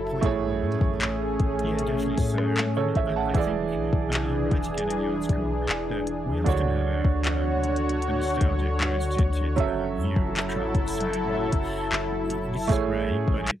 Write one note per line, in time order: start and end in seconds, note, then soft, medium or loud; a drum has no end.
0.00 0.20 F#1 loud
0.00 0.18 F#3 medium
0.00 0.19 F#3 medium
0.00 0.19 C#4 medium
0.00 0.19 E4 medium
0.00 0.19 A4 medium
0.00 0.20 E5 medium
0.21 0.64 A1 loud
0.21 2.91 A3 medium
0.21 3.31 A3 medium
0.21 3.31 C#4 medium
0.21 2.92 E4 medium
0.21 3.31 G#4 medium
0.21 2.53 G#4 medium
0.21 kick loud
0.21 closed hi-hat medium
0.26 2.54 C#5 medium
0.62 0.80 A2 loud
0.81 1.37 A1 loud
0.81 kick loud
1.01 clap loud
1.01 closed hi-hat medium
1.40 2.15 A1 loud
1.40 kick loud
1.40 closed hi-hat soft
1.59 closed hi-hat soft
1.79 closed hi-hat medium
2.18 2.93 A2 loud
2.18 kick medium
2.18 closed hi-hat medium
2.38 cross-stick medium
2.58 clap loud
2.77 2.95 A4 medium
2.77 2.95 C#5 medium
2.95 3.33 A1 loud
2.95 3.15 C#5 medium
2.95 3.15 E5 medium
2.95 kick loud
2.95 closed hi-hat medium
3.16 3.53 F#5 medium
3.16 3.53 A5 medium
3.34 3.75 E1 loud
3.34 6.42 E3 medium
3.34 6.43 E3 medium
3.34 6.43 D4 medium
3.34 6.42 E4 medium
3.34 6.43 G#4 medium
3.34 kick loud
3.34 closed hi-hat medium
3.38 6.44 D5 medium
3.74 3.92 B1 medium
3.93 4.49 B1 loud
3.93 kick loud
4.13 clap loud
4.13 closed hi-hat medium
4.51 5.26 E1 loud
4.51 kick loud
4.51 closed hi-hat soft
4.65 closed hi-hat soft
4.78 closed hi-hat medium
4.91 closed hi-hat medium
5.29 5.67 B1 loud
5.29 kick medium
5.29 closed hi-hat medium
5.69 6.29 E1 loud
5.69 clap loud
6.07 closed hi-hat medium
6.27 6.45 E2 medium
6.44 7.02 D2 loud
6.44 9.53 D3 medium
6.44 9.55 D3 medium
6.44 9.54 D4 medium
6.44 9.55 F#4 medium
6.44 9.54 F#4 medium
6.44 9.55 C#5 medium
6.44 kick loud
6.44 closed hi-hat medium
6.49 9.55 C#5 medium
7.05 8.37 D2 loud
7.05 kick medium
7.24 clap loud
7.24 closed hi-hat medium
7.63 closed hi-hat soft
7.76 closed hi-hat soft
7.89 closed hi-hat medium
8.02 closed hi-hat medium
8.41 9.16 D2 loud
8.41 kick medium
8.41 closed hi-hat medium
8.81 clap loud
9.19 9.56 D2 loud
9.19 kick loud
9.19 closed hi-hat medium
9.56 9.98 F#1 loud
9.56 12.65 F#3 medium
9.56 12.66 F#3 medium
9.56 12.65 C#4 medium
9.56 12.66 E4 medium
9.56 12.66 A4 medium
9.56 kick loud
9.56 closed hi-hat medium
9.60 12.67 E5 medium
9.97 10.15 F#2 loud
10.16 10.57 F#1 loud
10.16 kick medium
10.36 clap loud
10.36 closed hi-hat medium
10.55 10.74 A1 loud
10.75 11.50 F#1 loud
10.75 kick loud
10.75 closed hi-hat soft
10.88 closed hi-hat soft
11.01 closed hi-hat medium
11.13 closed hi-hat medium
11.52 11.90 F#1 loud
11.52 kick medium
11.52 closed hi-hat medium
11.92 12.67 F#1 loud
11.92 clap loud
12.30 closed hi-hat medium
12.68 13.10 A1 loud
12.68 13.52 A3 medium
12.68 13.52 C#4 medium
12.68 13.52 E4 medium
12.68 13.52 G#4 medium
12.68 kick loud
12.68 closed hi-hat medium
12.72 13.52 C#5 medium
13.09 13.27 A2 loud
13.28 13.52 A1 loud
13.28 kick medium
13.47 clap loud
13.47 closed hi-hat medium